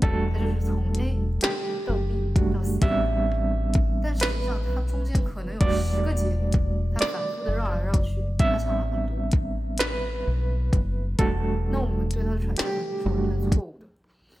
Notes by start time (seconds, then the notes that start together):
0.02 E1 G3 A3 D4 F#4 A4, kick, closed hi-hat
0.95 closed hi-hat
1.41 G4, snare, closed hi-hat
1.89 F#1
2.36 G3 A3 D4 F#4, kick, closed hi-hat
2.82 A1 G3 B3 C4 D4 E5, kick, closed hi-hat
3.74 kick, closed hi-hat
4.20 B4, snare, closed hi-hat
4.68 B1
5.15 F#1, kick, closed hi-hat
5.61 E1 G3 A3 D4 F#4 D5, kick, closed hi-hat
6.53 kick, closed hi-hat
6.99 D5, muted fingered electric bass stroke, snare, closed hi-hat
7.48 F#1
7.94 kick, closed hi-hat
8.39 A1 G3 B3 C4 D4 E5, kick, closed hi-hat
9.32 kick, closed hi-hat
9.78 B4, snare, closed hi-hat
10.27 B1
10.73 F#1, kick, closed hi-hat
11.19 E1 G3 A3 D4 F#4 A4, kick, closed hi-hat
12.11 closed hi-hat
12.57 G4, muted fingered electric bass stroke, snare, closed hi-hat
13.05 F#1 G3 A3 D4 F#4
13.52 kick, closed hi-hat